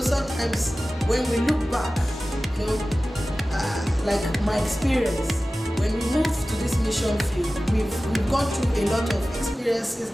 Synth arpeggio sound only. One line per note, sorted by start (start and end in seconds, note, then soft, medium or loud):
0.06 0.17 F6 loud
0.18 0.29 D#5 medium
0.30 0.38 G5 loud
0.42 0.47 D#5 medium
0.53 0.62 A#4 medium
0.65 0.77 G4 medium
0.77 0.89 F6 loud
0.89 1.00 D#5 medium
1.01 1.09 G5 loud
1.13 1.18 D#5 medium
1.25 1.33 A#4 medium
1.37 1.45 A#4 loud
1.49 1.57 A#4 loud
1.61 1.72 A#4 medium
1.72 1.81 D#5 loud
1.84 1.89 A#5 loud
1.96 2.05 G#5 loud
2.08 2.20 G#4 loud
2.20 2.28 B4 medium
2.32 2.43 G#4 medium
2.44 2.55 F6 loud
2.56 2.67 D#5 medium
2.68 2.76 G#5 loud
2.80 2.91 G#4 loud
2.92 3.00 B4 medium
3.03 3.15 G#4 medium
3.15 3.27 F6 loud
3.27 3.38 D#5 medium
3.39 3.47 G#5 loud
3.51 3.62 G#4 loud
3.63 3.71 B4 medium
3.75 3.86 G#4 medium
3.87 3.98 C#6 loud
3.99 4.10 C#5 medium
4.11 4.19 E5 loud
4.23 4.34 A4 loud
4.35 4.43 B4 medium
4.47 4.58 A4 medium
4.58 4.70 C#6 loud
4.70 4.81 C#5 medium
4.82 4.90 E5 loud
4.94 5.05 A4 loud
5.06 5.14 B4 medium
5.18 5.29 A4 medium
5.30 5.41 C#6 loud
5.42 5.53 C#5 medium
5.53 5.62 E5 loud
5.65 5.77 A4 loud
5.77 5.86 B4 medium
5.89 6.00 G#4 medium
6.01 6.12 C#6 loud
6.13 6.24 C#5 medium
6.25 6.33 E5 loud
6.37 6.48 G#4 loud
6.49 6.57 B4 medium
6.61 6.72 G#4 medium
6.72 6.84 C#6 loud
6.84 6.96 C#5 medium
6.96 7.05 E5 loud
7.08 7.19 G#4 medium
7.20 7.28 B4 medium
7.32 7.43 G#4 medium
7.44 7.55 C#6 loud
7.56 7.67 C#5 medium
7.68 7.76 G5 loud
7.79 7.91 G4 loud
7.91 8.00 A#4 medium
8.03 8.15 G4 medium
8.15 8.27 F6 loud
8.27 8.39 D#5 medium
8.39 8.47 G5 medium
8.51 8.62 G4 loud
8.63 8.71 A#4 medium
8.75 8.86 G4 medium
8.87 8.95 G4 medium
8.99 9.04 D#5 medium
9.11 9.19 G4 medium
9.22 9.34 D#5 medium
9.34 9.45 A#4 loud
9.46 9.54 A#4 loud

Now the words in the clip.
sometimes when we look back, you know, uh, like my experience, when we moved to this mission field, we've we've gone through a lot of experiences